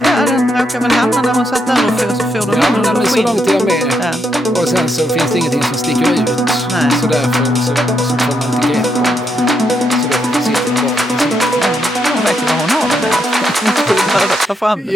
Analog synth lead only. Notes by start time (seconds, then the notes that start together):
0.05 D4
0.17 A3
0.27 B4
0.38 B3
0.48 B3
0.81 B3
0.91 D4
1.02 A3
1.12 B4
1.24 B3
1.34 B3
1.67 B3
1.77 D4
1.88 A3
1.98 B4
2.10 B3
2.20 B3
2.52 B3
2.62 D4
2.74 A3
2.84 B4
2.95 B3
3.05 B3
3.38 B3
3.48 D4
3.60 A3
3.70 B4
3.81 B3
3.91 B3
4.24 B3
4.34 D4
4.45 A3
4.55 B4
4.67 B3
4.77 B3
5.09 B3
5.19 D4
5.31 A3
5.41 B4
5.52 B3
5.62 B3
5.95 B3
6.05 D4
6.17 A3
6.27 B4
6.38 B3
6.48 B3
6.81 B3
6.91 D4
7.02 A3
7.12 B4
7.24 B3
7.34 B3
7.67 B3
7.77 D4
7.88 A3
7.98 B4
8.10 B3
8.20 B3
8.52 B3
8.63 D4
8.74 A3
8.84 B4
8.95 B3
9.05 B3
9.38 B3
9.48 D4
9.59 A3
9.70 B4
9.81 B3
9.91 B3
10.24 B3
10.34 D4
10.45 A3
10.56 B4
10.67 B3
10.77 B3
11.10 B3
11.20 D4
11.31 A3
11.41 B4
11.53 B3
11.63 B3
11.95 B3
12.05 D4
12.17 A3
12.27 B4
12.38 B3
12.48 B3
12.81 B3
12.91 D4
13.02 A3
13.13 B4
13.24 B3
13.34 B3
13.67 B3
13.77 D4
13.88 A3
13.98 B4
14.09 B3
14.20 B3